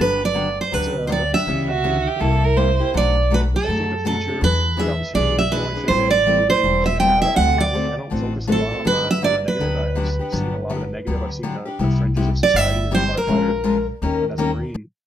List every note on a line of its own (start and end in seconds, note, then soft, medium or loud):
0.00 0.58 G1 medium
0.00 0.19 D3 medium
0.00 0.20 F#3 medium
0.00 0.20 B3 medium
0.00 0.20 D4 medium
0.00 0.20 G4 medium
0.00 0.22 B4 medium
0.25 0.61 D5 medium
0.34 0.46 D3 medium
0.34 0.47 F#3 medium
0.34 0.47 B3 medium
0.34 0.47 D4 medium
0.34 0.47 G4 medium
0.61 0.74 C5 medium
0.72 1.32 D2 medium
0.72 0.94 D3 medium
0.72 0.94 F#3 medium
0.72 0.94 B3 medium
0.72 0.94 D4 medium
0.72 0.94 G4 medium
0.72 1.07 B4 medium
1.07 1.20 D3 medium
1.07 1.21 F#3 medium
1.07 1.21 B3 medium
1.07 1.21 D4 medium
1.07 1.21 G4 medium
1.07 1.10 C5 medium
1.12 1.34 D5 medium
1.33 1.47 B3 soft
1.33 1.47 D4 soft
1.33 1.46 G4 soft
1.33 2.77 E5 medium
1.46 2.06 C#2 medium
1.46 1.68 C#3 medium
1.46 1.68 E3 medium
1.46 1.69 B3 medium
1.46 1.69 C#4 medium
1.46 1.69 G4 medium
1.69 2.09 F#4 medium
1.84 1.95 C#3 medium
1.84 1.95 E3 medium
1.84 1.95 B3 medium
1.84 1.95 C#4 medium
1.84 1.95 G4 medium
2.08 2.22 G4 medium
2.19 2.80 C2 medium
2.19 2.41 C3 medium
2.19 2.42 G3 medium
2.19 2.42 A#3 medium
2.19 2.42 E4 medium
2.19 2.42 G4 medium
2.19 2.46 A4 medium
2.44 2.58 A#4 medium
2.57 2.68 C3 medium
2.57 2.68 G3 medium
2.57 2.68 A#3 medium
2.57 2.69 E4 medium
2.57 2.69 G4 medium
2.57 2.87 C5 medium
2.80 2.94 A#3 soft
2.80 2.94 E4 soft
2.80 2.93 G4 soft
2.94 3.53 B1 medium
2.94 3.15 B2 soft
2.94 3.15 F#3 medium
2.94 3.15 A3 medium
2.94 3.15 D4 medium
2.94 3.16 F#4 medium
2.94 3.34 D5 medium
3.30 3.42 B2 medium
3.30 3.42 F#3 medium
3.30 3.42 A3 medium
3.30 3.43 D4 medium
3.30 3.43 F#4 medium
3.30 3.40 B4 medium
3.56 4.06 A4 medium
3.68 4.27 F#2 medium
3.68 3.89 B2 medium
3.68 3.90 F#3 medium
3.68 3.90 A3 medium
3.68 3.90 D4 medium
3.68 3.90 F#4 medium
4.05 4.16 B2 medium
4.05 4.16 F#3 medium
4.05 4.17 A3 medium
4.05 4.17 D4 medium
4.05 4.17 F#4 medium
4.05 4.40 A4 medium
4.28 4.41 A3 soft
4.28 4.40 D4 soft
4.28 4.41 F#4 medium
4.41 5.01 E2 medium
4.41 4.63 E3 medium
4.41 4.63 B3 medium
4.41 4.63 D4 medium
4.41 4.63 G#4 medium
4.41 4.81 B4 medium
4.77 4.89 E3 medium
4.77 4.89 B3 medium
4.77 4.90 D4 medium
4.77 4.90 G#4 medium
4.77 5.15 E5 medium
5.14 5.74 B1 medium
5.14 5.37 E3 medium
5.14 5.37 B3 medium
5.14 5.37 D4 medium
5.14 5.37 G#4 medium
5.14 5.37 D5 medium
5.39 5.51 E5 medium
5.52 5.63 E3 medium
5.52 5.64 B3 medium
5.52 5.64 D4 medium
5.52 5.64 G#4 medium
5.52 5.90 B4 medium
5.74 5.89 B3 soft
5.74 5.89 D4 medium
5.74 5.88 G#4 soft
5.88 6.48 A1 medium
5.88 6.11 E3 medium
5.88 6.11 G3 medium
5.88 6.11 C4 medium
5.88 6.11 E4 medium
5.88 6.11 A4 medium
5.88 6.10 C5 medium
6.11 6.49 D5 medium
6.26 6.37 E3 medium
6.26 6.38 G3 medium
6.26 6.38 C4 medium
6.26 6.38 E4 medium
6.26 6.38 A4 medium
6.50 6.85 C5 medium
6.63 7.22 E1 medium
6.63 6.84 E3 medium
6.63 6.84 G3 medium
6.63 6.85 C4 medium
6.63 6.85 E4 medium
6.63 6.85 A4 medium
6.86 6.99 E5 medium
7.00 7.11 E3 medium
7.00 7.11 G3 medium
7.00 7.11 C4 medium
7.00 7.12 E4 medium
7.00 7.12 A4 medium
7.00 7.21 G5 medium
7.22 7.37 C4 soft
7.22 7.37 E4 soft
7.22 7.36 A4 medium
7.22 7.36 E5 medium
7.36 7.96 D2 medium
7.36 7.58 D3 soft
7.36 7.58 A3 medium
7.36 7.59 C4 medium
7.36 7.59 F#4 medium
7.36 7.59 A4 medium
7.36 7.60 F#5 medium
7.61 7.95 D5 medium
7.73 7.85 D3 medium
7.73 7.86 A3 medium
7.73 7.85 C4 medium
7.73 7.86 F#4 medium
7.73 7.86 A4 medium
8.10 8.70 A1 medium
8.10 8.32 D3 medium
8.10 8.32 A3 medium
8.10 8.32 C4 medium
8.10 8.33 F#4 medium
8.10 8.33 A4 medium
8.47 8.59 D3 medium
8.47 8.59 A3 medium
8.47 8.59 C4 medium
8.47 8.59 F#4 medium
8.47 8.60 A4 medium
8.52 8.87 A4 medium
8.70 8.85 C4 soft
8.70 8.84 F#4 soft
8.70 8.84 A4 medium
8.85 9.44 G1 medium
8.85 9.06 D3 medium
8.85 9.06 F#3 medium
8.85 9.06 B3 medium
8.85 9.07 D4 medium
8.85 9.07 G4 medium
8.85 9.07 B4 medium
9.11 9.23 E5 medium
9.22 9.33 D3 medium
9.22 9.33 F#3 medium
9.22 9.34 B3 medium
9.22 9.34 D4 medium
9.22 9.34 G4 medium
9.22 9.35 D5 medium
9.48 11.41 B4 medium
9.59 10.18 D2 medium
9.59 9.81 D3 medium
9.59 9.81 F#3 medium
9.59 9.81 B3 medium
9.59 9.81 D4 medium
9.59 9.81 G4 medium
9.95 10.07 D3 medium
9.95 10.07 F#3 medium
9.95 10.07 B3 medium
9.95 10.07 D4 medium
9.95 10.08 G4 medium
10.19 10.32 B3 soft
10.19 10.32 D4 soft
10.19 10.32 G4 medium
10.32 10.92 G1 medium
10.32 10.54 D3 medium
10.32 10.54 F#3 medium
10.32 10.54 B3 medium
10.32 10.54 D4 medium
10.32 10.54 G4 medium
10.70 10.81 D3 medium
10.70 10.81 F#3 medium
10.70 10.81 B3 medium
10.70 10.81 D4 medium
10.70 10.81 G4 medium
11.07 11.36 D2 medium
11.07 11.28 D3 medium
11.07 11.28 F#3 medium
11.07 11.28 B3 medium
11.07 11.28 D4 medium
11.07 11.29 G4 medium
11.43 11.55 D3 medium
11.43 11.55 F#3 medium
11.43 11.55 B3 medium
11.43 11.55 D4 medium
11.43 11.55 G4 medium
11.65 11.79 B3 soft
11.65 11.80 D4 soft
11.65 11.79 G4 soft
11.79 12.39 C2 medium
11.79 12.01 C3 medium
11.79 12.01 G3 medium
11.79 12.02 B3 medium
11.79 12.02 E4 medium
11.79 12.02 G4 medium
12.16 12.28 C3 medium
12.16 12.28 G3 medium
12.16 12.28 B3 medium
12.16 12.28 E4 medium
12.16 12.29 G4 medium
12.43 12.56 D5 medium
12.54 13.13 G1 medium
12.54 12.76 C3 medium
12.54 12.76 G3 medium
12.54 12.76 B3 medium
12.54 12.76 E4 medium
12.54 12.76 G4 medium
12.54 12.92 E5 medium
12.91 13.02 C3 medium
12.91 13.03 G3 medium
12.91 13.03 B3 medium
12.91 13.03 E4 medium
12.91 13.03 G4 medium
12.91 13.16 C5 medium
13.17 13.86 A#4 medium
13.27 13.86 A#1 medium
13.27 13.49 F3 medium
13.27 13.49 G#3 medium
13.27 13.49 C#4 medium
13.27 13.50 F4 medium
13.27 13.50 A#4 medium
13.64 13.76 F3 medium
13.64 13.76 G#3 medium
13.64 13.76 C#4 medium
13.64 13.76 F4 medium
13.64 13.76 A#4 medium
14.02 14.61 D#2 medium
14.02 14.23 D#3 medium
14.02 14.23 A#3 medium
14.02 14.23 C#4 medium
14.02 14.23 G4 medium
14.02 14.24 A#4 medium
14.38 14.49 D#3 medium
14.38 14.50 A#3 medium
14.38 14.50 C#4 medium
14.38 14.50 G4 medium
14.38 14.50 A#4 loud